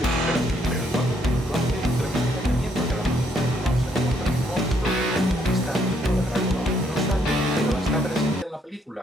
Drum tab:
CC |x-------|--------|--------|--------|
HH |--o-o-o-|o-o-o-o-|o-o-o-o-|o-o-o-o-|
SD |--o---o-|--o---o-|--o---o-|--o---o-|
BD |o--oo---|o--oo---|o--oo---|o--oo--o|

CC |--------|--------|--------|
HH |o-o-o-o-|o-o-o-o-|o-o-o-o-|
SD |--o---o-|--o---o-|--o---o-|
BD |---oo---|o--oo--o|---oo---|